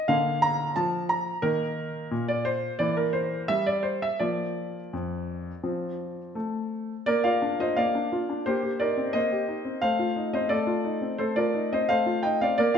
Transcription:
grand piano
0.08 D3 A#3 F5
0.42 A#5
0.76 F3 A5
1.09 A#5
1.42 D#3 A#3 A#4
2.11 A#2
2.28 D5
2.45 C5
2.79 E3 A#3 D5
2.97 A#4
3.13 C5
3.48 G3 E5
3.67 D5
3.83 C5
4.02 E5
4.20 F3 A#3 D5
4.93 F2
5.63 F3 C4
6.35 A3
7.06 A#3 A#4 D5
7.24 F4 D5 F5
7.42 D4
7.60 F4 C5 D#5
7.76 A#3 D5 F5
7.95 D4
8.12 F4
8.29 D4
8.46 A#3 G4 C5
8.63 G4
8.80 D#4 A#4 D5
8.97 C4
9.13 A#3 C5 D#5
9.31 G4
9.48 D#4
9.65 C4
9.82 A3 C5 F5
9.99 F4
10.16 D#4
10.33 C4 C5 D#5
10.49 A3 A4 D5
10.67 F4
10.84 D#4
11.01 C4
11.18 A3 A4 C5
11.36 F4 A#4 D5
11.54 D#4
11.72 C4 C5 D#5
11.89 A3 C5 F5
12.06 F4
12.23 D#4 D#5 G5
12.41 C4 D5 F5
12.58 A#3 A#4 D5
12.74 F5

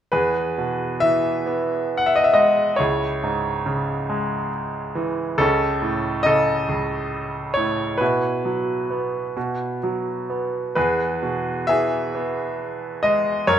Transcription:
grand piano
0.12 E2 G#4 B4
0.58 B2
1.00 E3 E5
1.46 B3
1.97 F#5
2.06 E5
2.16 D#5
2.24 E5
2.34 G#3 D#5
2.76 C#2 E4 C#5
3.23 G#2
3.66 C#3
4.10 G#3
4.95 E3
5.38 C#2 C#4 A4
5.82 A2
6.23 C#3 A4 D#5
6.69 C#2
7.54 A2 C#5
7.98 B2 B4
8.02 E4
8.45 F#3
8.90 B3
9.37 B2
9.83 F#3
10.30 B3
10.75 E2 G#4 B4
11.23 B2
11.67 E3 G#4 E5
12.15 B3
13.03 G#3 D#5
13.47 F#2 A#4 C#5

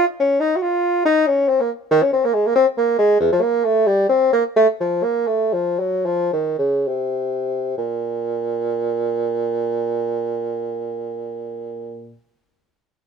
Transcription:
bassoon
0.20 C#4
0.40 D#4
0.56 F#4
0.62 F4
1.05 D#4
1.27 C#4
1.49 C4
1.60 A#3
1.91 D#3
2.03 C#4
2.13 C4
2.25 A#3
2.34 G#3
2.47 A#3
2.56 C4
2.78 A#3
2.99 G#3
3.20 E2
3.32 F3
3.41 A#3
3.65 A3
3.87 G3
4.09 C4
4.33 A#3
4.56 A3
4.80 F3
5.03 A#3
5.27 A3
5.53 F3
5.79 F#3
6.06 F3
6.33 D#3
6.59 C#3
6.88 C3
7.78 A#2

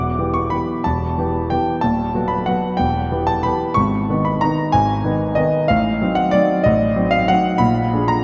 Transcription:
grand piano
Already playing: E1 E2 D6
0.19 E3 B3 G4
0.34 C#6
0.50 E3 B3 G4 B5
0.84 E1 E2 A5
1.18 E3 B3 G4
1.50 E3 B3 G4 G5
1.81 D#1 D#2 A5
2.15 F#3 B3 F#4
2.28 B5
2.46 F#3 B3 F#4 F#5
2.77 E1 E2 G5
3.12 E3 B3 G4
3.27 A5
3.43 E3 B3 G4 B5
3.74 G#1 G#2 C#6
4.10 D#3 B3 D#4
4.25 B5
4.41 D#3 B3 D#4 A#5
4.72 G#1 G#2 G#5
5.04 D#3 B3 D#4
5.35 D#3 B3 D#4 D#5
5.68 A1 A2 F5
6.01 F#3 C4 D#4
6.15 F#5
6.31 F#3 C4 D#4 D5
6.64 A1 A2 D#5
6.96 F#3 C4 D#4
7.11 F5
7.28 F#3 C4 D#4 F#5
7.58 A#1 A#2 B5
7.93 F3 D4 G#4
8.08 A#5

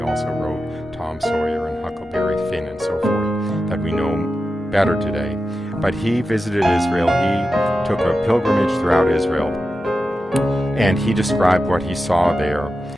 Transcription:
grand piano
Already playing: D#2 A#2 A#4 D#5
0.07 D#5 F#5
0.33 D#3
1.23 A#3 A#4 F5
2.14 F#3 A#4 D#5
2.80 A#4 C#5
3.03 G#2 G#4 C5
3.49 D#3
3.92 C#4 D#4 G#4
4.82 G#2 G#4 D#5
5.73 D#3
6.62 F2 F5 G#5
7.07 C3 C#5 F5
7.52 G#3 C5 D#5
7.99 A#4 C#5
8.45 C4 G#4 C5
8.91 F#4 A#4
9.39 G#3
9.85 G#4 C5
10.32 C#2 G#4 C#5
10.81 G#2
11.29 C#3 G#4 D#5
12.16 F#5
12.24 G#3 C#5 F5

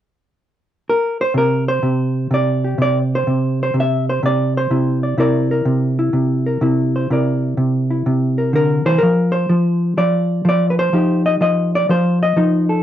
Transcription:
hollow-body jazz guitar
0.90 A#4
1.21 C5
1.34 C3 A#4
1.69 C5
1.83 C3
2.31 C3 D5
2.65 G4
2.78 C3 D5
3.15 C5
3.27 C3
3.63 C5
3.74 C3
3.80 E5
4.09 C5
4.23 C3 D5
4.57 C5
4.71 C3 E4
5.03 D5
5.18 C3 E4 A#4 D5
5.51 A#4
5.65 C3
5.99 E4
6.13 C3
6.47 A#4
6.61 C3 E4
6.96 C5
7.10 C3 E4 A#4 D5
7.57 C3
7.90 E4
8.06 C3
8.38 A#4
8.53 D3 A#4
8.85 E3 C5
8.98 A#4
9.03 F3
9.32 C5
9.49 F3
9.97 F3 D5
10.45 F3 D5
10.70 B4
10.79 C5
10.93 F3 D#4 G4
11.26 D#5
11.41 F3 D#5
11.75 D5
11.89 F3 C5
12.23 D#5
12.37 F3 D#4
12.69 A4

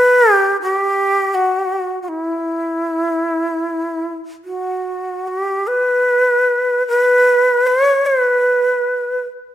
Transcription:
shakuhachi
Already playing: B4
0.34 G4
0.62 G4
1.34 F#4
2.02 F#4
2.08 E4
4.45 F#4
5.28 F#4
5.39 G4
5.67 B4
6.88 B4
7.67 C#5
8.06 B4

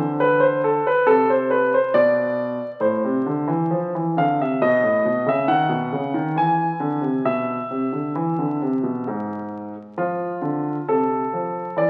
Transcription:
grand piano
Already playing: D3
0.20 B4
0.40 C5
0.64 A4
0.87 B4
1.06 C3 A4
1.30 C5
1.50 B4
1.74 C5
1.94 B2 D5
2.80 A2 C5
3.04 C3
3.26 D3
3.48 E3
3.71 F3
3.95 E3
4.17 D3 F5
4.40 C3 E5
4.62 B2 D#5
4.83 A2
5.05 B2
5.26 C#3 E5
5.48 D#3 F#5
5.69 B2
5.92 C#3
6.14 D#3
6.36 E3 G#5
6.80 D3
7.02 C3
7.25 B2 E5
7.70 C3
7.92 D3
8.15 E3
8.39 D3
8.62 C3
8.83 B2
9.07 G#2
9.98 F3 F4
10.42 D3
10.88 C3 A4
11.33 F3
11.77 E3 D5

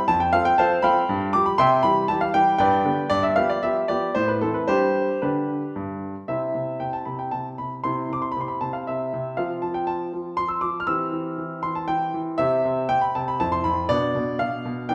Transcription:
grand piano
0.08 F2 A5
0.20 G5
0.33 F3 C4 A4 F5
0.45 G5
0.58 F3 C4 A4 C5 F5 A5
0.82 F3 C4 A4 F5 G5 B5
1.09 G2
1.33 F3 G3 G4 D6
1.46 B5
1.58 C3 E5 G5 C6
1.83 E3 G3 G4 B5
2.08 E3 G3 G4 A5
2.21 F5
2.34 E3 G3 G4 G5
2.58 G2 B4 D5 G5
2.85 D3 B3 G4
3.10 G2 D5
3.23 E5
3.36 F3 B3 G4 F5
3.49 D5
3.63 F3 B3 G4 E5
3.88 F3 B3 G4 D5
4.15 A2 C5
4.28 B4
4.41 E3 C4 E4 A4
4.54 B4
4.68 G3 D4 G4 C5
5.22 D3 D4 G4 B4
5.76 G2
6.28 C3 C4 E4 E5
6.55 C3
6.80 C3 G5
6.93 A5
7.05 C3 B5
7.19 G5
7.31 C3 A5
7.58 C3 B5
7.84 C3 C4 E4 C6
8.10 C3 D6
8.22 C6
8.32 B5
8.37 C3
8.41 C6
8.48 B5
8.61 C3 A5
8.73 F5
8.87 C3 E5
9.13 C3
9.37 F3 C4 F4 F5
9.62 F3 A5
9.74 G5
9.87 F3 A5
10.13 F3
10.37 F3 C6
10.48 E6
10.61 F3 D6
10.80 F6
10.87 E3 C4 G4 E6
11.12 E3
11.38 E3
11.63 E3 C6
11.75 A5
11.88 E3 G5
12.14 E3
12.38 C3 C4 G4 E5
12.65 C3
12.89 C3 G5
13.01 B5
13.15 C3 A5
13.28 B5
13.40 F2 C4 E4 A5
13.52 C6
13.64 F2 B5
13.89 B2 B3 D4 D5
14.15 B2
14.39 B2 F5
14.65 B2
14.89 E3 B3 D4 G5

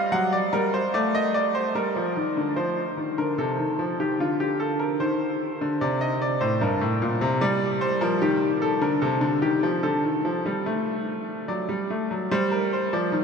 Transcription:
grand piano
Already playing: F5
0.12 F#3 F#5
0.32 D5
0.53 G3 A#4
0.74 C5
0.94 A3 D5
1.15 D#5
1.34 D5
1.55 C5
1.75 G3 A#4
1.96 F3
2.17 D#3
2.37 D3
2.56 F3 C5
2.97 D#3
3.18 D3 A#4
3.38 C3 A4
3.59 D#3
3.79 F3
4.00 D#3 G4
4.20 D3 F4
4.40 G4
4.60 A4
4.79 A#4
5.00 D#3 C5
5.61 D3
5.81 C3 D5
6.01 D#5
6.21 D5
6.41 A2 C5
6.61 G2 A#4
6.81 A2
7.02 A#2
7.21 C3
7.41 G3 D5
7.81 C5
8.01 F3 A#4
8.22 D#3 G4
8.62 A4
8.81 D3 A#4
9.01 C3 A4
9.21 D3
9.42 D#3 G4
9.63 F3
9.83 D3 A4
10.04 D#3
10.25 F3
10.46 G3
10.66 A3
11.48 F#3 D5
11.69 G3
11.90 A3
12.11 F#3
12.31 G3 C5
12.51 A#4
12.73 C5
12.93 F3 D5
13.12 D#3

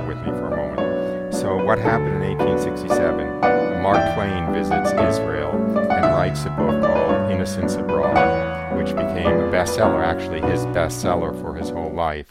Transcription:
upright piano
Already playing: B1 B4 E5
0.26 F#3 B3 D4
0.52 D5
0.78 F#3 B3 D4 C#5
1.33 F#3 B3 D4
1.59 B4
1.85 D2 A4
2.39 F#3 B3 D4 F#4 B4
2.90 F#3 B3 D4 F#4 B4 D5
3.43 F#3 B3 D4 B4 D5 F#5
3.91 E2 G5
3.95 D5 E5
4.47 G3 B3 D4
4.71 F#5
4.85 D5
4.97 A1 A4 C#5 E5
5.52 G3 A3 C#4
5.76 D5
5.90 F#5
6.03 D2 E5
6.57 F#3 A3 D4
6.69 C#5
6.83 D5
6.95 B4
7.09 G2 C#5
7.62 F#3 B3 D4
7.89 B4
8.03 D5
8.12 E2 F#5
8.17 B4 C#5
8.70 G3 B3 C#4
8.97 E5
9.25 F2 G#3 B3 F4 G#4 B4 D5
9.68 B4
9.83 F#2 F#3 A#3 E4 F#4 A#4 C#5
10.43 B1 D4 F#4 B4
11.03 F#3 B3 D4
11.61 F#3 B3 D4

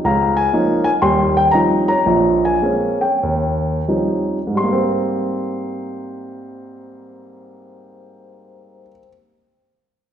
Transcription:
grand piano
0.04 C#2 F5 A#5
0.37 G#5
0.53 F3 A#3 C#4 D#4
0.84 G#5
1.02 D#2 G3 G5 C6
1.37 G5
1.51 F3 G3 C4 C#4 D#4 A#5
1.88 C#5 A#5
2.06 A#1 A#2
2.45 G#5
2.62 G#3 A#3 C4 C#4
3.01 C#5 G5
3.23 D#2
3.88 F3 G3 C4 C#4 D#4
4.47 G#2
4.55 G3 C6
4.64 A#3
4.72 C4

